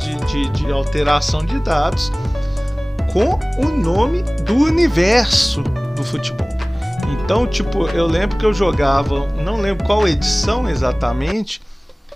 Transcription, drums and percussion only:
0.01 open hi-hat medium
0.12 closed hi-hat medium
0.19 kick loud
0.19 closed hi-hat medium
0.26 closed hi-hat medium
0.44 closed hi-hat medium
0.55 kick loud
0.87 closed hi-hat medium
0.97 closed hi-hat medium
1.07 clap loud
1.29 kick loud
1.40 closed hi-hat medium
1.71 closed hi-hat medium
1.92 kick loud
1.92 closed hi-hat medium
2.14 closed hi-hat medium
2.25 kick medium
2.57 closed hi-hat medium
2.68 closed hi-hat medium
2.99 kick loud
3.10 closed hi-hat medium
3.20 clap loud
3.31 kick medium
3.42 closed hi-hat medium
3.53 closed hi-hat medium
3.63 kick loud
3.63 closed hi-hat medium
3.84 closed hi-hat medium
3.95 kick loud
4.27 closed hi-hat medium
4.38 closed hi-hat medium
4.48 clap loud
4.69 kick loud
4.80 closed hi-hat medium
5.12 closed hi-hat medium
5.33 kick loud
5.33 closed hi-hat medium
5.54 closed hi-hat medium
5.65 kick loud
5.97 closed hi-hat medium
6.02 closed hi-hat medium
6.08 closed hi-hat medium
6.13 closed hi-hat medium
6.39 kick loud
6.51 closed hi-hat medium
6.60 clap loud
6.82 open hi-hat medium
6.93 closed hi-hat medium
7.00 kick loud
7.00 closed hi-hat medium
7.36 kick loud
7.88 clap loud
8.09 kick loud
8.73 kick loud
9.06 kick loud
9.80 kick loud
10.01 clap loud
10.12 kick medium
10.43 kick loud
10.76 kick loud
11.29 clap loud

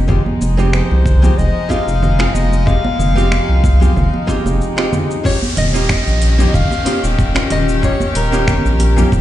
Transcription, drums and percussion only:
0.08 kick loud
0.08 muted conga soft
0.08 low conga medium
0.08 shaker soft
0.26 high conga medium
0.42 muted conga medium
0.42 shaker medium
0.59 shaker soft
0.73 finger snap medium
0.73 high conga medium
0.73 shaker soft
0.91 muted conga soft
1.06 kick medium
1.06 low conga medium
1.06 shaker medium
1.23 muted conga medium
1.23 high conga medium
1.23 low conga medium
1.23 shaker soft
1.39 shaker soft
1.70 kick medium
1.70 muted conga medium
1.70 high conga medium
1.70 shaker medium
1.88 shaker soft
2.03 muted conga medium
2.03 low conga medium
2.03 shaker soft
2.20 finger snap medium
2.35 high conga medium
2.35 shaker medium
2.52 muted conga medium
2.52 shaker soft
2.67 kick loud
2.67 shaker soft
2.84 muted conga medium
2.84 high conga medium
2.99 low conga medium
2.99 shaker medium
3.18 shaker soft
3.31 finger snap medium
3.31 muted conga medium
3.31 high conga medium
3.31 shaker soft
3.64 kick loud
3.64 muted conga medium
3.64 shaker medium
3.81 high conga medium
3.81 low conga medium
3.81 shaker soft
3.96 low conga medium
3.96 shaker soft
4.14 muted conga medium
4.28 kick medium
4.28 high conga medium
4.28 shaker medium
4.46 muted conga medium
4.46 shaker soft
4.61 shaker soft
4.78 finger snap medium
4.93 muted conga medium
4.93 high conga medium
4.93 low conga medium
4.93 shaker medium
5.11 shaker soft
5.25 kick loud
5.25 shaker soft
5.43 high conga loud
5.43 shaker soft
5.57 closed hi-hat loud
5.57 muted conga soft
5.57 low conga medium
5.75 shaker medium
5.89 finger snap medium
5.89 kick loud
5.89 muted conga medium
5.89 high conga medium
5.89 shaker medium
6.07 shaker soft
6.22 closed hi-hat medium
6.39 muted conga medium
6.39 high conga medium
6.39 low conga medium
6.39 shaker medium
6.54 kick loud
6.54 low conga medium
6.54 shaker medium
6.71 muted conga medium
6.71 shaker soft
6.86 closed hi-hat medium
6.86 high conga medium
7.04 shaker medium
7.19 kick loud
7.19 muted conga soft
7.19 shaker soft
7.36 finger snap medium
7.36 shaker soft
7.50 closed hi-hat medium
7.50 muted conga medium
7.50 high conga medium
7.50 low conga medium
7.69 shaker medium
7.83 kick loud
7.83 shaker medium
8.00 muted conga soft
8.00 high conga loud
8.00 shaker soft
8.15 closed hi-hat medium
8.33 muted conga medium
8.33 shaker medium
8.47 finger snap medium
8.47 kick loud
8.47 high conga medium
8.47 low conga medium
8.47 shaker medium
8.66 shaker soft
8.79 closed hi-hat medium
8.79 muted conga soft
8.97 high conga medium
8.97 low conga medium
8.97 shaker medium
9.12 kick loud
9.12 muted conga medium
9.12 shaker medium

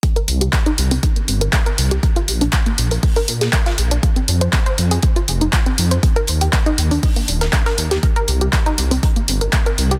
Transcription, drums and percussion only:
0.03 kick loud
0.03 closed hi-hat medium
0.16 closed hi-hat soft
0.28 closed hi-hat medium
0.28 open hi-hat loud
0.41 closed hi-hat medium
0.53 kick loud
0.53 snare loud
0.53 clap loud
0.53 closed hi-hat medium
0.66 closed hi-hat soft
0.78 closed hi-hat medium
0.78 open hi-hat loud
0.91 open hi-hat medium
1.03 kick loud
1.03 closed hi-hat medium
1.16 closed hi-hat soft
1.28 closed hi-hat medium
1.28 open hi-hat loud
1.41 closed hi-hat medium
1.53 kick loud
1.53 snare loud
1.53 clap loud
1.53 closed hi-hat medium
1.66 closed hi-hat soft
1.78 closed hi-hat medium
1.78 open hi-hat loud
1.91 closed hi-hat medium
2.03 kick loud
2.03 closed hi-hat medium
2.16 closed hi-hat soft
2.28 closed hi-hat medium
2.28 open hi-hat loud
2.41 closed hi-hat soft
2.41 closed hi-hat medium
2.52 kick loud
2.52 snare loud
2.52 clap loud
2.52 closed hi-hat medium
2.66 closed hi-hat soft
2.78 closed hi-hat medium
2.78 open hi-hat loud
2.91 open hi-hat medium
3.03 kick loud
3.03 closed hi-hat medium
3.03 open hi-hat medium
3.16 open hi-hat medium
3.28 closed hi-hat medium
3.28 open hi-hat loud
3.41 snare soft
3.41 closed hi-hat medium
3.53 kick loud
3.53 snare loud
3.53 clap loud
3.53 closed hi-hat medium
3.66 snare medium
3.66 closed hi-hat soft
3.78 closed hi-hat medium
3.78 open hi-hat loud
3.91 closed hi-hat soft
4.03 kick loud
4.03 closed hi-hat medium
4.16 closed hi-hat soft
4.28 closed hi-hat medium
4.28 open hi-hat loud
4.41 closed hi-hat soft
4.53 kick loud
4.53 snare loud
4.53 clap loud
4.53 closed hi-hat medium
4.66 closed hi-hat soft
4.78 closed hi-hat medium
4.78 open hi-hat loud
4.91 open hi-hat medium
5.02 kick loud
5.02 closed hi-hat medium
5.16 closed hi-hat soft
5.28 closed hi-hat medium
5.28 open hi-hat loud
5.41 closed hi-hat soft
5.53 kick loud
5.53 snare loud
5.53 clap loud
5.53 closed hi-hat medium
5.66 closed hi-hat soft
5.78 closed hi-hat medium
5.78 open hi-hat loud
5.91 closed hi-hat soft
6.03 kick loud
6.03 closed hi-hat medium
6.16 closed hi-hat soft
6.27 closed hi-hat medium
6.27 open hi-hat loud
6.41 closed hi-hat soft
6.53 kick loud
6.53 snare loud
6.53 clap loud
6.53 closed hi-hat medium
6.66 closed hi-hat soft
6.78 closed hi-hat medium
6.78 open hi-hat loud
6.91 open hi-hat medium
7.03 kick loud
7.03 closed hi-hat medium
7.03 open hi-hat medium
7.16 open hi-hat medium
7.28 closed hi-hat medium
7.28 open hi-hat loud
7.41 snare soft
7.41 closed hi-hat soft
7.53 kick loud
7.53 snare loud
7.53 clap loud
7.53 closed hi-hat medium
7.66 snare medium
7.66 closed hi-hat soft
7.78 closed hi-hat medium
7.78 open hi-hat loud
7.91 snare soft
7.91 closed hi-hat soft
8.03 kick loud
8.03 closed hi-hat medium
8.16 closed hi-hat soft
8.28 closed hi-hat medium
8.28 open hi-hat loud
8.41 closed hi-hat soft
8.53 kick loud
8.53 snare loud
8.53 clap loud
8.53 closed hi-hat medium
8.66 closed hi-hat soft
8.78 closed hi-hat medium
8.78 open hi-hat loud
8.91 open hi-hat medium
9.03 kick loud
9.03 closed hi-hat medium
9.16 closed hi-hat soft
9.28 closed hi-hat medium
9.28 open hi-hat loud
9.41 closed hi-hat soft
9.52 kick loud
9.52 snare loud
9.52 clap loud
9.52 closed hi-hat medium
9.66 closed hi-hat soft
9.78 closed hi-hat medium
9.78 open hi-hat loud
9.91 closed hi-hat soft

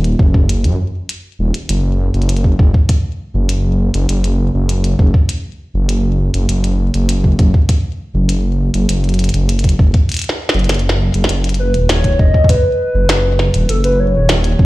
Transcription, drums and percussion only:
0.04 closed hi-hat soft
0.19 kick loud
0.34 kick loud
0.49 closed hi-hat medium
0.64 closed hi-hat soft
1.09 closed hi-hat medium
1.54 closed hi-hat soft
1.69 closed hi-hat medium
2.14 closed hi-hat soft
2.22 closed hi-hat soft
2.29 closed hi-hat medium
2.37 closed hi-hat soft
2.44 kick medium
2.59 kick loud
2.74 kick loud
2.89 kick loud
2.89 closed hi-hat medium
3.49 closed hi-hat medium
3.94 closed hi-hat soft
4.09 closed hi-hat medium
4.24 closed hi-hat soft
4.69 closed hi-hat medium
4.84 closed hi-hat soft
4.99 kick loud
5.14 kick medium
5.29 closed hi-hat medium
5.89 closed hi-hat medium
6.34 closed hi-hat soft
6.49 closed hi-hat medium
6.64 closed hi-hat soft
6.94 closed hi-hat soft
7.09 closed hi-hat medium
7.24 kick medium
7.39 kick loud
7.39 closed hi-hat soft
7.54 kick medium
7.69 kick medium
7.69 closed hi-hat medium
8.29 closed hi-hat medium
8.74 closed hi-hat soft
8.89 closed hi-hat medium
9.04 closed hi-hat soft
9.09 closed hi-hat soft
9.14 closed hi-hat soft
9.19 closed hi-hat soft
9.24 closed hi-hat soft
9.29 closed hi-hat soft
9.34 closed hi-hat soft
9.49 closed hi-hat medium
9.59 closed hi-hat medium
9.64 kick medium
9.64 closed hi-hat soft
9.69 closed hi-hat soft
9.79 kick loud
9.94 kick medium
9.94 closed hi-hat soft
10.09 closed hi-hat soft
10.12 closed hi-hat soft
10.14 closed hi-hat soft
10.17 closed hi-hat medium
10.19 closed hi-hat medium
10.22 closed hi-hat medium
10.24 closed hi-hat soft
10.29 snare medium
10.49 snare medium
10.54 closed hi-hat soft
10.59 closed hi-hat soft
10.64 closed hi-hat soft
10.69 snare medium
10.69 closed hi-hat medium
10.74 closed hi-hat soft
10.79 closed hi-hat soft
10.89 snare medium
11.14 closed hi-hat medium
11.24 snare loud
11.29 closed hi-hat medium
11.44 closed hi-hat soft
11.49 closed hi-hat soft
11.54 closed hi-hat soft
11.74 closed hi-hat soft
11.89 snare loud
11.89 closed hi-hat medium
12.04 kick medium
12.04 closed hi-hat soft
12.19 kick loud
12.34 kick medium
12.44 kick medium
12.49 kick loud
12.49 closed hi-hat medium
12.54 kick medium
13.09 snare loud
13.09 closed hi-hat medium
13.39 snare medium
13.54 closed hi-hat medium
13.69 closed hi-hat medium
13.84 closed hi-hat soft
14.29 snare loud
14.29 closed hi-hat medium
14.44 closed hi-hat soft
14.59 kick loud

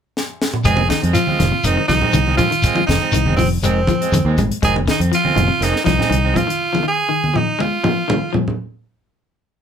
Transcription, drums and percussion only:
0.17 snare soft
0.42 snare medium
0.54 mid tom medium
0.64 kick medium
0.64 closed hi-hat medium
0.64 high conga soft
0.64 shekere medium
0.77 high conga medium
0.89 kick medium
0.89 snare medium
0.89 closed hi-hat soft
0.89 shekere soft
1.04 closed hi-hat soft
1.14 closed hi-hat medium
1.14 high conga soft
1.14 shekere medium
1.27 high conga medium
1.39 snare soft
1.39 closed hi-hat soft
1.39 high conga medium
1.39 low conga medium
1.39 shekere soft
1.64 closed hi-hat medium
1.64 shekere medium
1.89 kick medium
1.89 snare soft
1.89 closed hi-hat soft
1.89 high conga medium
1.89 shekere soft
2.01 low conga medium
2.13 closed hi-hat medium
2.13 high conga medium
2.13 shekere medium
2.27 high conga medium
2.38 kick medium
2.38 closed hi-hat medium
2.38 high conga soft
2.38 low conga medium
2.38 shekere soft
2.52 closed hi-hat soft
2.62 kick medium
2.62 closed hi-hat medium
2.62 high conga soft
2.62 shekere medium
2.75 high conga medium
2.88 kick medium
2.88 snare medium
2.88 closed hi-hat medium
2.88 shekere soft
3.12 closed hi-hat medium
3.12 high conga soft
3.12 shekere medium
3.26 high conga medium
3.37 kick medium
3.37 open hi-hat medium
3.37 high conga medium
3.37 low conga medium
3.37 shekere soft
3.63 closed hi-hat medium
3.63 shekere medium
3.87 kick medium
3.87 closed hi-hat soft
3.87 high conga medium
3.87 shekere soft
4.02 closed hi-hat soft
4.12 closed hi-hat medium
4.12 high conga medium
4.12 shekere medium
4.38 kick medium
4.38 closed hi-hat soft
4.38 high conga soft
4.38 low conga medium
4.38 shekere soft
4.51 closed hi-hat soft
4.62 kick medium
4.62 closed hi-hat medium
4.62 high conga soft
4.76 high conga medium
4.88 kick medium
4.88 snare medium
4.88 closed hi-hat soft
5.01 closed hi-hat medium
5.12 closed hi-hat medium
5.12 high conga soft
5.25 high conga medium
5.36 closed hi-hat soft
5.36 high conga medium
5.36 low conga medium
5.62 snare soft
5.62 closed hi-hat medium
5.76 snare soft
5.86 kick medium
5.86 snare soft
5.86 closed hi-hat soft
5.86 high conga loud
6.00 snare soft
6.00 low conga medium
6.11 closed hi-hat medium
6.11 high conga medium
6.36 kick medium
6.36 closed hi-hat medium
6.36 high conga soft
6.36 low conga medium
6.50 closed hi-hat medium
6.61 high conga soft
6.75 high conga medium
7.11 high conga soft
7.24 high conga medium
7.36 low conga medium
7.60 high conga medium
7.84 low conga medium
8.10 low conga medium
8.34 low conga medium
8.48 low conga medium

